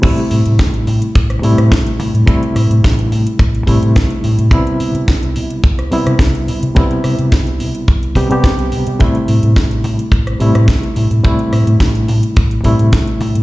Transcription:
<<
  \new Staff \with { instrumentName = "Reed electric piano" } { \clef bass \time 4/4 \key a \minor \tempo 4 = 107 <c g a e'>2~ <c g a e'>8 <c g a e'>4. | <c g a e'>2~ <c g a e'>8 <c g a e'>4. | <c g b e'>2~ <c g b e'>8 <c g b e'>4. | <c g b e'>2~ <c g b e'>8 <c g b g'>16 <c g b g'>4~ <c g b g'>16 |
<c g a e'>2~ <c g a e'>8 <c g a e'>4. | <c g a e'>2~ <c g a e'>8 <c g a e'>4. | }
  \new Staff \with { instrumentName = "Fingered electric bass" } { \clef bass \time 4/4 \key a \minor a,,16 r16 a,16 a,16 a,,8 a,16 r16 a,,8 a,16 a,16 a,,8 a,16 a,16 | a,,16 r16 a,16 a,16 a,,8 a,16 r16 a,,8 a,16 a,16 a,,8 a,16 a,16 | c,16 r16 c16 c16 c,8 c16 r16 c,8 c16 c16 c,8 c16 c16 | c,16 r16 c16 c16 c,8 c16 r16 c,8 c16 c16 c,8 c16 c16 |
a,,16 r16 a,16 a,16 a,,8 a,16 r16 a,,8 a,16 a,16 a,,8 a,16 a,16 | a,,16 r16 a,16 a,16 a,,8 a,16 r16 a,,8 a,16 a,16 a,,8 a,16 a,16 | }
  \new DrumStaff \with { instrumentName = "Drums" } \drummode { \time 4/4 <cymc hh bd>16 hh16 hho16 hh16 <hh bd sn>16 hh16 hho16 hh16 <hh bd>16 <hh ss>16 hho16 <hh ss>16 <hh bd sn>16 hh16 hho16 hh16 | <hh bd>16 hh16 <hho ss>16 hh16 <hh bd sn>16 hh16 hho16 hh16 <hh bd>16 hh16 <hho bd>16 hh16 <hh bd sn>16 hh16 hho16 hh16 | <hh bd>16 hh16 hho16 hh16 <hh bd sn>16 hh16 hho16 hh16 <hh bd>16 <hh ss>16 hho16 <hh ss>16 <hh bd sn>16 hh16 hho16 hh16 | <hh bd>16 hh16 <hho ss>16 hh16 <hh bd sn>16 hh16 hho16 hh16 <hh bd>16 hh16 <hho bd>16 hh16 <hh bd sn>16 hh16 hho16 hh16 |
<hh bd>16 hh16 hho16 hh16 <hh bd sn>16 hh16 hho16 hh16 <hh bd>16 <hh ss>16 hho16 <hh ss>16 <hh bd sn>16 hh16 hho16 hh16 | <hh bd>16 hh16 <hho ss>16 hh16 <hh bd sn>16 hh16 hho16 hh16 <hh bd>16 hh16 <hho bd>16 hh16 <hh bd sn>16 hh16 hho16 hh16 | }
>>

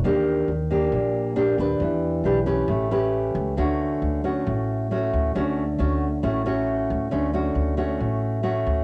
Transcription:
<<
  \new Staff \with { instrumentName = "Nylon-string guitar" } { \time 4/4 \key d \major \tempo 4 = 136 << { <bes d' g'>4 r8 <bes d' g'>4. <bes d' g'>8 <d' g' b'>8~ | <d' g' b'>4 <d' g' b'>8 <cis' g' b'>4 <cis' g' b'>4. | <a cis' fis'>4. <a cis' fis'>4. <a cis' fis'>4 | <a cis' fis'>8 r8 <a cis' fis'>8 r8 <a cis' fis'>8 <a cis' fis'>4. |
<a cis' fis'>8 <a cis' fis'>4 <a cis' fis'>4. <a cis' fis'>4 | } \\ { ees2 bes,2 | e2 a2 | d2 a,2 | d2 a,2 |
d2 a,2 | } >> }
  \new Staff \with { instrumentName = "Upright bass" } { \clef bass \time 4/4 \key d \major ees,4 ees,4 bes,,4. ees,8 | e,4 b,,4 a,,4. cis,8 | d,4 d,4 a,,4. d,8 | d,4 d,4 a,,4. d,8 |
d,4 d,4 a,,4. d,8 | }
>>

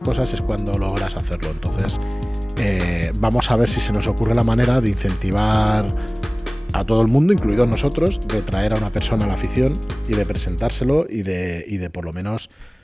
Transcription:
<<
  \new Staff \with { instrumentName = "Grand piano" } { \time 4/4 \key ees \dorian \tempo 4 = 131 <ges bes ees' f'>2.~ <ges bes ees' f'>8 <ges bes ees' aes'>8 | <aes c' ees' aes'>1 | <aes c' ees' aes'>1 | <ges bes ees' f'>1 |
<ges bes ees' f'>2.~ <ges bes ees' f'>8 <ges bes ees' aes'>8 | <aes c' ees' aes'>1 | }
  \new Staff \with { instrumentName = "808-style bass" } { \clef bass \time 4/4 \key ees \dorian ees,,8. ees,,8. ees,,4 ees,,4 ees,,8 | aes,,8. aes,,8 ges,,16 aes,,4 aes,,4. | aes,,8. aes,,8. aes,,8. ges,,16 aes,,4 aes,,8 | ees,,8. ees,,8. ees,,4 ees,,4 r8 |
ees,,8. ees,,8. ees,,4 ees,,4 ees,,8 | aes,,8. aes,,8 ges,,16 aes,,4 aes,,4. | }
  \new DrumStaff \with { instrumentName = "Drums" } \drummode { \time 4/4 <hh bd>16 hh16 hh16 <hh bd>16 \tuplet 3/2 { hh16 hh16 hh16 <hh bd>16 hh16 hh16 } <hc hh sn>16 hh16 <hh bd>16 hh16 <hc hh sn>16 hh16 <hh bd>8 | <hh bd>16 hh16 hh16 <hh bd>16 \tuplet 3/2 { hh16 hh16 hh16 <hc hh bd sn>16 hh16 hh16 } <hc hh sn>16 hh16 <hh bd>16 hh16 hh16 hh16 hh8 | <hh bd>16 hh16 hh16 <hh bd>16 hh32 hh32 hh32 hh32 <hho bd>8 <hc hh sn>16 hh16 <hh bd>16 hh16 <hc hh sn>16 hh16 <hh bd>16 hh16 | <hh bd>16 hh16 hh16 <hh bd>16 \tuplet 3/2 { hh16 hh16 hh16 <hc hh bd sn>16 hh16 hh16 } <hc hh sn>16 hh16 <hh bd>16 hh16 hh16 hh16 hh8 |
<hh bd>16 hh16 hh16 <hh bd>16 \tuplet 3/2 { hh16 hh16 hh16 <hh bd>16 hh16 hh16 } <hc hh sn>16 hh16 <hh bd>16 hh16 <hc hh sn>16 hh16 <hh bd>8 | <hh bd>16 hh16 hh16 <hh bd>16 \tuplet 3/2 { hh16 hh16 hh16 <hc hh bd sn>16 hh16 hh16 } <hc hh sn>16 hh16 <hh bd>16 hh16 hh16 hh16 hh8 | }
>>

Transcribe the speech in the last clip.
cosas, es cuando logras hacerlo. Entonces, eh, vamos a ver si se nos ocurre la manera de incentivar a todo el mundo, incluidos nosotros, de traer a una persona a la afición y de presentárselo y de, y de por lo menos,